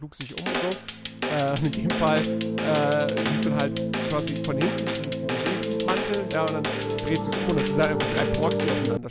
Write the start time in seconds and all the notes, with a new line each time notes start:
0.21 A3 E4 A4 C5, closed hi-hat
0.29 closed hi-hat
0.38 closed hi-hat
0.46 snare
0.55 snare, closed hi-hat
0.71 closed hi-hat
0.88 closed hi-hat
1.05 closed hi-hat
1.22 snare, closed hi-hat
1.31 snare
1.39 closed hi-hat
1.48 closed hi-hat
1.56 closed hi-hat
1.65 closed hi-hat
1.73 closed hi-hat
1.90 snare, closed hi-hat
2.07 closed hi-hat
2.16 snare
2.24 closed hi-hat
2.41 closed hi-hat
2.58 snare, closed hi-hat
2.66 snare
2.75 snare, closed hi-hat
2.92 closed hi-hat
3.00 closed hi-hat
3.09 closed hi-hat
3.17 snare
3.26 snare, closed hi-hat
3.43 closed hi-hat
3.60 closed hi-hat
3.77 closed hi-hat
3.93 snare, closed hi-hat
4.02 snare
4.10 closed hi-hat
4.19 closed hi-hat
4.27 closed hi-hat
4.36 closed hi-hat
4.44 closed hi-hat
4.61 snare, closed hi-hat
4.78 closed hi-hat
4.87 snare
4.95 closed hi-hat
5.04 closed hi-hat
5.12 closed hi-hat
5.29 snare, closed hi-hat
5.38 snare
5.46 snare, closed hi-hat
5.63 A2 G3 D4 A#4, closed hi-hat
5.71 closed hi-hat
5.80 closed hi-hat
5.88 snare
5.97 snare, closed hi-hat
6.14 closed hi-hat
6.31 closed hi-hat
6.48 closed hi-hat
6.65 snare, closed hi-hat
6.73 snare
6.81 closed hi-hat
6.90 closed hi-hat
6.98 closed hi-hat
7.07 closed hi-hat
7.15 closed hi-hat
7.32 snare, closed hi-hat
7.49 closed hi-hat
7.58 snare
7.66 closed hi-hat
7.83 closed hi-hat
8.00 snare, closed hi-hat
8.09 snare
8.17 snare, closed hi-hat
8.34 closed hi-hat
8.43 closed hi-hat
8.51 closed hi-hat
8.60 snare
8.68 snare, closed hi-hat
8.85 closed hi-hat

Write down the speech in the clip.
Luke sich um und so. Äh, und in dem Fall äh, siehst du halt quasi von hinten diesen, diesen Jedi-Mantel, ja, und dann dreht sich um und dann sind halt einfach drei Porks, die aufeinander